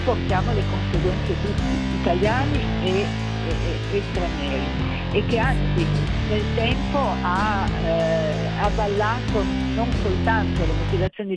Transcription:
Already playing: fingered electric bass F1, distorted electric guitar F2 C3 F3
0.29 fingered electric bass G1, distorted electric guitar G2 D3 G3, kick, crash
0.62 crash
0.94 fingered electric bass D1, distorted electric guitar D2 A2 D3, kick, crash
1.26 crash
1.45 snare
1.58 fingered electric bass C2, distorted electric guitar C3 G3 C4, kick, crash
1.91 crash
2.23 fingered electric bass D1, distorted electric guitar D2 A2 D3, snare, crash
2.55 fingered electric bass A1, distorted electric guitar A2 E3 A3, kick, crash
2.87 crash
3.19 crash
3.51 kick, crash
3.83 crash
4.02 snare
4.15 fingered electric bass C2, distorted electric guitar C3 G3 C4, kick, crash
4.47 crash
4.79 fingered electric bass F1, distorted electric guitar F2 C3 F3, high tom
5.11 mid tom
5.29 snare
5.43 fingered electric bass G1, distorted electric guitar G2 D3 G3, kick
5.78 snare
5.94 snare
6.07 fingered electric bass D1, distorted electric guitar D2 A2 D3, kick, crash
6.39 crash
6.58 snare
6.71 fingered electric bass C2, distorted electric guitar C3 G3 C4, kick, crash
7.04 crash
7.35 fingered electric bass D1, distorted electric guitar D2 A2 D3, snare, crash
7.68 fingered electric bass A1, distorted electric guitar A2 E3 A3, kick, crash
8.00 crash
8.32 crash
8.64 kick, crash
8.97 crash
9.28 fingered electric bass C2, distorted electric guitar C3 G3 C4, kick, crash
9.60 crash
9.92 fingered electric bass F1, distorted electric guitar F2 C3 F3, kick, snare, crash
10.24 crash
10.56 fingered electric bass G1, distorted electric guitar G2 D3 G3, kick, crash
10.89 crash

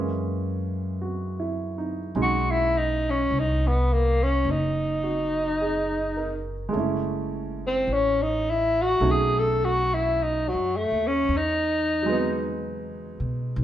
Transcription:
Already playing: upright bass F#2, upright piano E3 G#3 A#3 C#4
1.02 upright piano F#4
1.40 upright piano E4
1.78 upright piano D#4
2.15 upright bass B1, upright piano F#3 G#3 C#4 D#4
2.22 tenor saxophone F#4
2.51 tenor saxophone E4
2.78 tenor saxophone D#4
3.10 tenor saxophone C#4
3.31 upright bass C2
3.40 tenor saxophone D#4
3.67 tenor saxophone B3
3.93 tenor saxophone A#3
4.23 tenor saxophone C#4
4.45 upright bass F#1
4.51 tenor saxophone D#4
5.03 upright piano F#4
5.61 upright piano G#4
6.17 upright piano A#4
6.69 upright piano G#3 A3
6.74 upright bass F#1, upright piano C#4
6.79 upright piano E4
7.67 tenor saxophone C4
7.87 upright bass A1
7.93 tenor saxophone C#4
8.22 tenor saxophone D#4
8.50 tenor saxophone E4
8.82 tenor saxophone F#4
9.00 upright bass B1, upright piano F#3 A3 C#4 D#4
9.11 tenor saxophone G#4
9.39 tenor saxophone A4
9.64 tenor saxophone F#4
9.94 tenor saxophone E4
10.22 tenor saxophone D#4
10.49 tenor saxophone F#3
10.54 upright bass F#2
10.77 tenor saxophone A3
10.91 upright bass D#2
11.08 tenor saxophone C#4
11.28 upright bass E2
11.37 tenor saxophone D#4
12.02 upright piano F#3 G#3
12.09 upright piano B3
12.13 upright piano D#4
13.20 upright bass B2
13.56 upright bass B1

